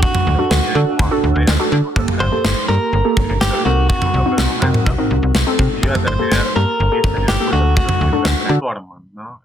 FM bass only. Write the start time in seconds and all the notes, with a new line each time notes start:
0.27 D2
0.51 D2
0.75 D3
0.99 D2
1.24 D2
1.36 D2
1.48 D2
1.72 D3
1.96 G1
2.20 G1
2.44 G1
2.69 G2
2.93 G1
3.17 G1
3.29 G1
3.41 G1
3.65 C2
4.14 C2
4.38 C2
4.62 C3
4.86 C2
5.11 C2
5.23 C2
5.35 C2
5.59 C3
5.83 G1
6.07 G1
6.32 G1
6.56 G2
6.80 G1
7.04 G1
7.16 G1
7.28 G1
7.53 D2
8.01 D2
8.25 D2
8.49 D3